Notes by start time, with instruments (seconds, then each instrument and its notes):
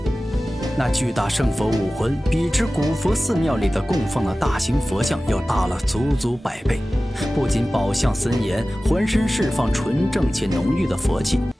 0.04 fingered electric bass A1, upright piano C3 G3 A3 B3 A4, steel-string acoustic guitar G4, violin section A4 A5, kick, ride
0.31 fingered electric bass A1, upright piano B3 B4, kick, ride
0.47 steel-string acoustic guitar D4
0.59 fingered electric bass A1, upright piano C4 C5, snare, ride
0.86 fingered electric bass A2, upright piano C4 C5, steel-string acoustic guitar E4, kick, ride
1.03 ride
1.16 fingered electric bass A1, steel-string acoustic guitar D4, violin section G4 G5, ride
1.40 fingered electric bass A1, upright piano C3 G3 B3 E4 E5, kick, ride
1.58 steel-string acoustic guitar C4
1.69 fingered electric bass A1, steel-string acoustic guitar D4, upright piano E4 E5, snare
1.98 fingered electric bass F#1, steel-string acoustic guitar C4, ride
2.23 fingered electric bass G1, upright piano B3 B4, steel-string acoustic guitar G4, violin section B4 B5, kick, ride
2.50 fingered electric bass G1, upright piano C4 C5, kick, ride
2.67 steel-string acoustic guitar D4
2.79 fingered electric bass G1, upright piano D4 D5, snare, ride
3.06 fingered electric bass G2, upright piano D3 G3 B3 D4 D5, steel-string acoustic guitar E4, kick, ride
3.33 fingered electric bass G1, steel-string acoustic guitar B3, upright piano E4 E5, violin section G4 G5
3.61 fingered electric bass G1, steel-string acoustic guitar D4, upright piano F4 F5, kick, ride
3.77 ride
3.88 fingered electric bass G1, steel-string acoustic guitar D4, upright piano G4 G5, snare, ride
4.16 fingered electric bass D#1, upright piano G4 G5, ride
4.43 fingered electric bass E1, upright piano A3 A4, steel-string acoustic guitar E4, violin section A4 A5, kick, ride
4.70 fingered electric bass E1, upright piano B3 B4, kick, ride
4.87 steel-string acoustic guitar D4
4.99 fingered electric bass E1, upright piano D4 D5, snare, ride
5.27 fingered electric bass E2, upright piano E3 A3 B3 E4 E5, steel-string acoustic guitar E4, violin section B4 B5, kick, ride
5.43 ride
5.55 fingered electric bass E1, steel-string acoustic guitar B3, kick, ride
5.83 fingered electric bass E1, kick, ride
5.96 steel-string acoustic guitar A3, ride
6.11 kick, crash
6.65 fingered electric bass G1, upright piano A2 A3, violin section G4 G5, kick, crash
6.92 fingered electric bass G1, upright piano B2 B3, kick, ride
7.20 fingered electric bass G1, upright piano D3 D4, snare, ride
7.46 fingered electric bass G2, upright piano D3 G3 B3 D4, kick, ride
7.75 fingered electric bass G1, upright piano B2 B3, ride
8.02 fingered electric bass G1, upright piano A2 A3, kick, ride
8.22 upright piano A3
8.30 fingered electric bass G1, upright piano G2 G3, violin section B4 B5, snare, ride
8.58 fingered electric bass G#1, ride
8.85 fingered electric bass A1, upright piano A2 A3, violin section A4 A5, kick, ride
9.13 fingered electric bass A1, upright piano B2 B3, kick, ride
9.40 fingered electric bass A1, upright piano D3 D4, snare, ride
9.68 fingered electric bass A2, upright piano B2 C3 D3 G3 D4, kick, ride
9.82 ride
9.95 fingered electric bass A1, upright piano C3 C4, ride
10.09 snare
10.22 fingered electric bass A1, upright piano A2 A3, kick, ride
10.50 fingered electric bass A1, upright piano C3 C4, violin section C5 C6, snare, ride
10.56 upright piano B3
10.64 upright piano C3 C4
10.77 fingered electric bass F#1, ride
11.04 fingered electric bass G1, upright piano A2 D3 G3 A3 B3, violin section G4 G5, kick, ride
11.31 fingered electric bass G1, upright piano B2 B3, kick, ride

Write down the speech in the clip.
那巨大圣佛武魂比之古佛寺庙里的供奉的大型佛像要大了足足百倍，不仅宝相森严，浑身释放纯正且浓郁的佛气。